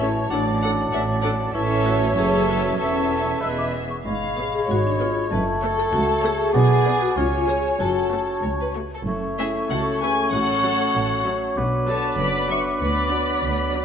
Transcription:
Already playing: A1 A2 E3 C#5 A5
0.00 C#4 E4 A4
0.30 A1 A2 F#3 D4 A4 D5 F#5
0.34 D4
0.62 D4 A4 F#5
0.91 A1 A2 D4 A4 E5 F#5
1.22 D4 A4 D5 F#5
1.52 A1 A2 E3 C#4 E4 A4 C#5 E5 A5
1.56 E4
1.86 F#4
2.14 F#1 F#2 E3 C#4 G#4 A4 C#5 E5 A5
2.19 G#4
2.48 F#4
2.77 E1 E2 E3 C#4 A4 C#5 E5 A5
3.41 E1 E2 G#3 B3 G#4 B4 E5 E6
3.58 D6
3.90 C#6
4.05 G#1 G#2 G#3 C#5 F5 B5
4.36 B3 G#4 C#5
4.54 G#4
4.68 G#1 G#2 F#4 C#5
4.85 D4
4.99 B3 F4 G#4 C#5
5.30 F#1 F#2 A3 B4 A5
5.61 A3 A4 C#5
5.78 A4
5.92 C#2 F#4
6.22 A3 G#4 A4 C#5
6.53 B1 B2 B3 G#4 D5 G#5
6.85 B3 G#4 D5
7.02 F#4
7.16 C#2 C#3 C#4 F4 C#5 G#5
7.48 G#3 G#4 C#5
7.78 F#1 F#2 C#4 F#4 A4 C#5 A5
8.12 A3 F#4 C#5
8.43 C#2 C#5
8.60 B4
8.75 A3 F#4 C#5
8.94 A4
9.06 F#1 F#2 A3 C#4 C#5 C#6, triangle
9.38 A3 C#4 E4 G#4 E5
9.69 C#2 F#4 A4 F#5
10.02 A3 C#4 G#4 B4 G#5
10.32 A1 A2 F#3 F#4 A4 F#5
10.64 F#3 C#4
10.94 A1 A2
11.24 F#3 C#4
11.56 B1 B2 B3 D4 B4 D6
11.88 F#3 D4 A4 C#5 A5
12.18 F#1 F#2 B4 D5 B5
12.49 F#3 D4 C#5 E5 C#6
12.81 D2 F#3 B4 D5 B5
13.13 F#3 D4
13.43 D2
13.74 F#3 D4

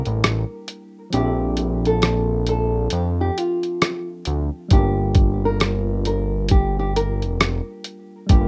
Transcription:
Already playing: G3 A#3 D4 E4 A#4
0.05 A1, closed hi-hat
0.24 cross-stick, closed hi-hat
0.68 closed hi-hat
1.10 A#1 F3 C4 G4, closed hi-hat
1.14 D4 E5
1.19 G4
1.25 A4
1.57 closed hi-hat
1.85 A4, closed hi-hat
2.02 cross-stick, closed hi-hat
2.47 A4, closed hi-hat
2.90 F2 G4, closed hi-hat
3.21 G4
3.38 F4, closed hi-hat
3.63 closed hi-hat
3.82 cross-stick, closed hi-hat
4.25 D2, closed hi-hat
4.69 G1 G3 A#3, kick, closed hi-hat
4.73 D4 F4 G4
4.77 A#4
5.15 kick, closed hi-hat
5.45 A#4
5.60 cross-stick, closed hi-hat
6.05 A#4, closed hi-hat
6.49 G4, kick, closed hi-hat
6.79 G4
6.96 A#4, closed hi-hat
7.22 F1, closed hi-hat
7.40 cross-stick, closed hi-hat
7.84 closed hi-hat
8.27 G1 G3 A#3 G4, kick, closed hi-hat
8.31 D4 F4
8.35 G4
8.42 A#4

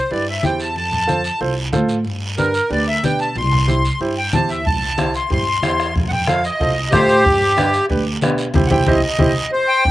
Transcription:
Already playing: C5
0.11 G2 E4 G4 B4 D5, high conga, long guiro
0.29 E5
0.43 E2 E4 G4 C5 G5, high conga, short guiro
0.60 A5, short guiro
0.76 F2 A5, high conga, long guiro
0.92 low conga
1.07 F4 A4 C5, high conga, short guiro
1.24 short guiro
1.41 C2 F4 A4 C5, high conga, long guiro
1.73 A2 F4 A4 C5, high conga, low conga, short guiro
1.89 short guiro
2.05 G2, high conga, long guiro
2.37 D4 G4 A#4 B4, high conga, short guiro
2.54 short guiro
2.70 D2 D4 G4 B4 D5, high conga, long guiro
2.88 E5
3.03 B2 D4 G4 B4 G5, high conga, short guiro
3.19 A5, short guiro
3.36 C2 C6, high conga, long guiro
3.52 low conga
3.68 E4 G4 C5, high conga, short guiro
3.85 short guiro
4.00 G2 E4 G4 C5, high conga, long guiro
4.18 G5
4.33 E2 E4 G4 C5 A5, high conga, low conga, short guiro
4.49 E5, short guiro
4.65 C2 A5, bombo low, high conga, long guiro
4.97 E4 G4 C5, bombo rim, high conga, short guiro
5.14 C6, short guiro
5.30 G2 E4 G4 C5 C6, bombo low, high conga, long guiro
5.62 E2 E4 G4 C5, bombo rim, high conga, short guiro
5.79 bombo rim, short guiro
5.96 F2, bombo low, high conga, long guiro
6.08 F#5 G5, low conga
6.27 F4 A4 C5 F5, bombo rim, high conga, short guiro
6.44 D#5, short guiro
6.60 C2 F4 A4 C5, bombo low, high conga, long guiro
6.91 A2 F4 G4 A4 C5, bombo low, bombo rim, high conga, low conga, short guiro
7.08 short guiro
7.25 G2, bombo low, high conga, long guiro
7.57 D4 G4 B4, bombo rim, high conga, short guiro
7.73 short guiro
7.90 D2 D4 G4 B4, bombo low, high conga, long guiro
8.21 B2 D4 G4 B4, bombo rim, high conga, short guiro
8.38 short guiro
8.54 C2 E4 G4 C5, bombo low, high conga, long guiro
8.67 F#5, high conga, long guiro
8.71 C2 E4 G4 C5 G5, bombo low
8.86 C2 E4 G4 C5 D#5, bombo low, high conga, long guiro
9.03 D#5
9.19 C2 E4 G4 C5, bombo low, high conga, long guiro
9.52 C5
9.68 G5
9.84 C2, bombo low, high conga, long guiro

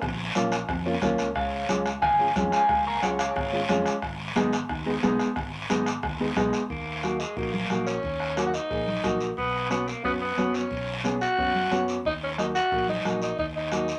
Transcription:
0.02 A#1, bombo low, bombo rim, low conga, long guiro
0.35 A#1 A#3 C#4 F4, bombo rim, high conga, short guiro
0.52 bombo rim, short guiro
0.69 F2, bombo low, bombo rim, low conga, long guiro
0.85 A#3 C#4 F4
1.02 D#2 A#3 C#4 F4, bombo low, bombo rim, high conga, low conga, short guiro
1.18 C#2, bombo rim, short guiro
1.35 C#2 C#3 C#5 F5, bombo low, bombo rim, long guiro
1.69 C#2 G#3 C#4 F4, bombo rim, high conga, short guiro
1.86 bombo rim, short guiro
2.02 G#1 F3 F5 G#5, bombo low, bombo rim, low conga, long guiro
2.19 G#3 C#4 F4
2.35 F2 G#3 C#4 F4, bombo low, bombo rim, high conga, short guiro
2.52 F3 F5 G#5, bombo rim, short guiro
2.69 C#2, bombo low, bombo rim, low conga, long guiro
2.86 A#3 A#5 C#6
3.02 C#2 C#3 G#3 C#4 F4 C#5 F#5, bombo rim, high conga, short guiro
3.19 C#3 C#5 F5, bombo rim, short guiro
3.36 G#1, bombo low, bombo rim, low conga, long guiro
3.52 G#3 C#4 F4
3.69 F2 G#3 C#4 F4, bombo rim, high conga, low conga, short guiro
3.86 bombo rim, short guiro
4.02 G#1, bombo low, bombo rim, long guiro
4.36 G#1 G#3 B3 D#4, bombo rim, high conga, short guiro
4.53 bombo rim, short guiro
4.69 D#2, bombo low, bombo rim, low conga, long guiro
4.86 G#3 B3 D#4
5.03 B1 G#3 B3 D#4, bombo rim, high conga, short guiro
5.19 bombo rim, short guiro
5.36 G#1, bombo low, bombo rim, low conga, long guiro
5.69 G#1 G#3 B3 D#4, bombo rim, high conga, short guiro
5.86 bombo rim, short guiro
6.03 D#2, bombo low, bombo rim, low conga, long guiro
6.20 G#3 B3 D#4
6.36 B1 G#3 B3 D#4, bombo low, bombo rim, high conga, short guiro
6.53 bombo rim, short guiro
6.70 D#2 A#3, bombo low, long guiro
7.03 A#3 D#4 F#4, bombo rim, high conga, short guiro
7.20 G#3, short guiro
7.36 A#1 A#3 D#4 F#4, bombo low, long guiro
7.53 A#3, high conga
7.70 A#1 A#3 D#4 F#4, bombo rim, high conga, short guiro
7.87 C#4, short guiro
8.03 D#2, bombo low, long guiro
8.20 bombo rim
8.36 A#3 D#4 F#4, bombo rim, high conga, short guiro
8.47 F#4
8.54 D#4, short guiro
8.70 A#1 A#3 D#4 G#4, bombo low, long guiro
8.88 high conga
9.03 A#1 A#3 D#4 F#4, bombo low, bombo rim, high conga, short guiro
9.21 short guiro
9.37 B1 B3, bombo low, long guiro
9.70 B3 C#4 F#4, bombo rim, high conga, short guiro
9.88 A#3, short guiro
10.04 F#2 B3 C#4 F#4, bombo low, long guiro
10.21 B3
10.37 F#2 B3 C#4 F#4, bombo rim, high conga, short guiro
10.54 C#4, short guiro
10.71 B1, bombo low, long guiro
11.04 B3 C#4 G#4, bombo rim, high conga, short guiro
11.21 F#4, short guiro
11.38 F#2 B3 C#4 F#4, bombo low, long guiro
11.55 high conga
11.71 F#2 B3 C#4 F#4, bombo rim, high conga, short guiro
11.88 short guiro
12.05 D#2 D#4, bombo low, long guiro
12.23 C#4
12.38 A#3 D#4 F#4, bombo rim, high conga, short guiro
12.55 F#4, short guiro
12.71 A#1 A#3 D#4 F#4, bombo low, long guiro
12.88 D#4, high conga
13.04 A#1 A#3 D#4 F#4, bombo rim, high conga, short guiro
13.22 D#4, short guiro
13.39 D#2 D#4, bombo low, long guiro
13.56 D#4
13.71 A#3 D#4 F#4, bombo rim, high conga, short guiro
13.88 short guiro

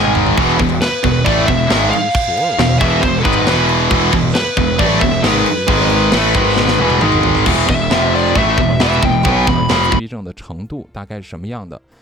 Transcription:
Already playing: G#1 G#2 D#3 G#3 G#5
0.05 high tom
0.15 mid tom
0.26 floor tom
0.37 E1 E2 B2 E3, kick, crash
0.59 E1 E2 B2, kick, crash
0.81 B4, snare, crash
1.04 E1 E2 B2, kick, crash
1.24 A1 A2 E3 A3 D5, kick, crash
1.47 E1 E2 B2 E5, kick, crash
1.70 G#1 G#2 D#3 G#3, snare, crash
1.90 F5, crash
2.15 kick, crash
2.37 crash
2.59 E1 E2 B2, snare, crash
2.79 E1 E2 B2 E3 E5, kick, crash
3.01 E1 E2 B2 C5, kick, crash
3.19 A4
3.24 G#1 G#2 D#3 G#3 B4, kick, crash
3.46 E1 E2 B2 E3, snare, crash
3.69 crash
3.91 E1 E2 B2 E3, kick, crash
4.12 E1 E2 B2, kick, crash
4.34 B4, snare, crash
4.57 E1 E2 B2, kick, crash
4.79 A1 A2 E3 A3 D5, kick, crash
5.00 E1 E2 B2 E5, kick, crash
5.23 G#1 G#2 D#3 G#3 B4, snare, crash
5.46 crash
5.68 G#1 G#2 D#3 G#3, kick, crash
5.90 crash
6.12 A1 A2 E3 A3, snare, crash
6.35 G#1 G#2 D#3 G#3, kick, crash
6.56 snare
6.68 snare
6.79 E1 E2 B2 E3, high tom
6.90 high tom
7.01 G#1 G#2 D#3 G#3, mid tom
7.12 mid tom
7.23 floor tom
7.35 floor tom
7.46 E1 E2 B2 E3, kick, crash, china
7.69 E1 E2 B2 E5, kick
7.91 F1 F2 C3 F3, snare, china
8.15 D5
8.36 A1 A2 E3 A3 E5, kick, china
8.58 E1 E2 B2, kick
8.80 E1 E2 B2 E3 E5, snare, china
9.03 E1 E2 B2 G5, kick
9.25 B1 B2 F#3 B3, kick, china
9.47 E1 E2 B2 B5, kick
9.69 F1 F2 C3 F3 B5, snare, china
9.92 E1 E2 B2, kick

